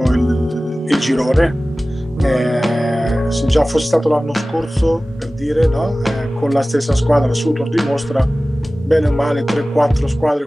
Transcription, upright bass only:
X:1
M:4/4
L:1/16
Q:"Swing 16ths" 1/4=70
K:Bbphr
V:1 name="Upright bass" clef=bass
E,,2 z4 D,,2 B,,,2 z4 B,,,2- | B,,,2 z4 A,,,6- A,,, z3 | B,,,2 z4 D,,2 F,,2 z4 D,, z |]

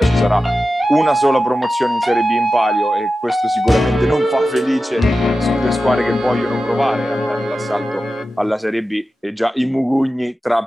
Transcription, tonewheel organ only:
X:1
M:12/8
L:1/8
Q:3/8=44
K:Bbm
V:1 name="Tonewheel organ"
[=D,GA_d] z8 [D^D^F=A]3 | [DFAc]12 |]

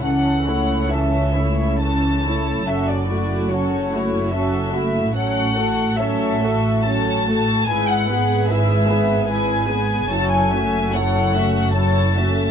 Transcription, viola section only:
X:1
M:3/4
L:1/8
Q:1/4=73
K:F#m
V:1 name="Viola section"
[E,C] [A,E] [E,C] [A,E] [E,C] [A,E] | [F,C] [A,F] [F,C] [A,F] [F,C] [A,F] | [F,C] A, [F,C] A, [F,C] A, | [G,E] [B,G] [G,E] [B,G] [G,E] [B,G] |
[F,E] [A,C] [F,E] [A,C] [F,E] [A,C] |]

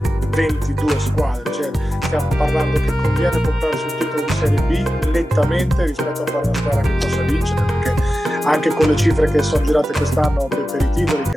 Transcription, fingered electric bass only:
X:1
M:4/4
L:1/16
Q:"Swing 16ths" 1/4=106
K:Cm
V:1 name="Fingered electric bass" clef=bass
G,,,3 G,,,3 G,,,3 z3 G,,,2 F,,,2 | C,,6- C,, B,,,2 z4 z G,,,2 | C,,3 z3 C,,3 z4 B,,,2 C,, | F,,,6- F,,, F,,,2 z4 z G,,,2 |
G,,,3 z3 F,,,3 z4 G,,, z G,,, |]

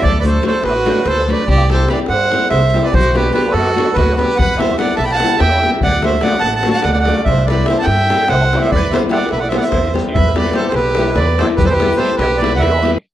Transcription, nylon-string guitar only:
X:1
M:7/8
L:1/8
Q:1/4=146
K:Em
V:1 name="Nylon-string guitar"
z [F,A,DF] [F,A,DF] z [F,A,DF] z [F,A,DF] | z [G,CEG] [G,CEG] z [G,CEG] z [G,CEG] | z [F,B,DF] [F,B,DF] z [F,B,DF] z [F,B,DF] | z [G,B,EG] [G,B,EG] z [G,B,EG] z [G,B,EG] |
z [F,A,DF] [F,A,DF] z [F,A,DF] z [F,A,DF] | z [G,CEG] [G,CEG] z [G,CEG] z [G,CEG] | z [G,B,EG] [G,B,EG] z [G,B,EG] z [G,B,EG] | z [G,B,EG] [G,B,EG] z [G,B,EG] z [G,B,EG] |
z [G,B,EG] [G,B,EG] z [G,B,EG] z [G,B,EG] |]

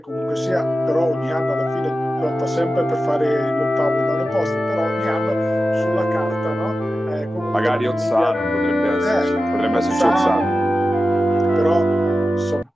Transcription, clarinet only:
X:1
M:4/4
L:1/8
Q:1/4=58
K:C
V:1 name="Clarinet"
A G e g f2 e2 | d c6 z | B A f a g f e d |]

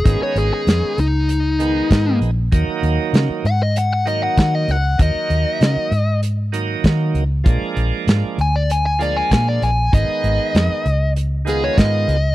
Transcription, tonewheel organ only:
X:1
M:4/4
L:1/8
Q:1/4=97
K:Ebm
V:1 name="Tonewheel organ"
[E,A,CD]3 z2 [E,A,CE]2 z | [E,G,B,E]3 z2 [E,G,B,E]2 z | [E,G,B,E]3 z2 [E,G,B,E]2 z | [F,A,B,=D]3 z2 [F,A,B,D]2 z |
[E,A,CE]3 z2 [E,A,CF]2 z |]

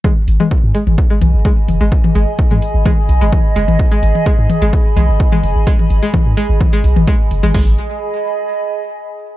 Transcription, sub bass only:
X:1
M:4/4
L:1/16
Q:1/4=128
K:G#m
V:1 name="Sub bass" clef=bass
z2 G,,, z2 G,, z G,,, z2 B,,, G,,, z2 F,,, G,,, | z2 G,,, z2 G,, z G,,, z2 B,,, G,,, z2 F,,, G,,, | z2 G,,, z2 G,, z G,,, z2 B,,, G,,, z2 F,,, G,,, | z2 G,,, z2 G,, z G,,, z2 B,,, G,,, z2 F,,, G,,, |
G,,,2 z12 z2 |]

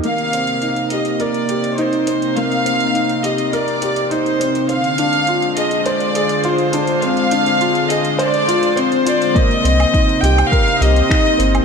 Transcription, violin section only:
X:1
M:4/4
L:1/8
Q:1/4=103
K:Cm
V:1 name="Violin section"
f3 e d2 c2 | f3 e d2 c2 | f3 e d2 c2 | f3 e d2 c d |
e3 g f e3 |]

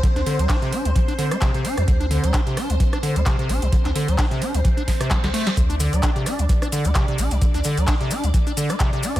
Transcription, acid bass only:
X:1
M:4/4
L:1/16
Q:"Swing 16ths" 1/4=130
K:Dm
V:1 name="Acid bass" clef=bass
D, D D, G, D C, D F, E, D D, A, C, C, D F, | D, D D, G, D C, D F, E, D D, A, C, C, D F, | D, D D, G, D C, D F, E, D F, C, D, D, A, D, | D, D D, G, D C, D F, E, D D, A, C, C, D F, |
D, D D, G, D C, D F, E, D D, A, C, C, D F, |]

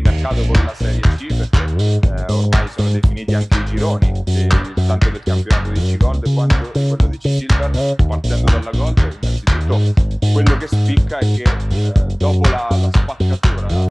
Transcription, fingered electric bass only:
X:1
M:4/4
L:1/8
Q:"Swing 16ths" 1/4=121
K:D#m
V:1 name="Fingered electric bass" clef=bass
D,, A,,, D,, A,,, D,, A,,, D,, G,, | G,,, G,, G,,, G,, G,,, G,, G,,, G,, | F,,, F,, F,,, F,, F,,, F,, F,,, F,, | C,, C, C,, C, C,, C, C,, C, |
D,, A,,, D,, A,,, D,, A,,, D,, G,, | G,,, G,, G,,, G,, G,,, G,, G,,, G,, | F,,, F,, F,,, F,, F,,, F,, F,,, F,, |]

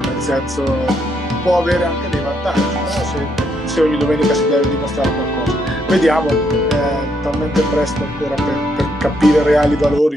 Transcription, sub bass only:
X:1
M:4/4
L:1/16
Q:1/4=72
K:G
V:1 name="Sub bass" clef=bass
D,,3 D,,3 D,,4 D,,6 | A,,,3 A,,,2 z C,,2 A,,,6 A,,,2 | B,,,3 B,,,3 D,,,4 B,,,6 |]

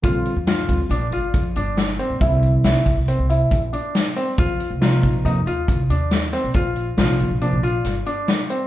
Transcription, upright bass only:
X:1
M:5/4
L:1/16
Q:1/4=138
K:Cm
V:1 name="Upright bass" clef=bass
B,,,2 z F,,3 D,, z B,,,2 G,,,2 F,,2 G,,,4- G,,, B,,, | C,,4 C,, z C,, C,, z C,,3 B,,,2 z6 | F,,2 z C,,3 B,, z F,,2 E,,2 C,,2 E,,4- E,, _C,, | B,,,4 B,,, z B,,, B,,, z B,,,3 G,,,2 z6 |]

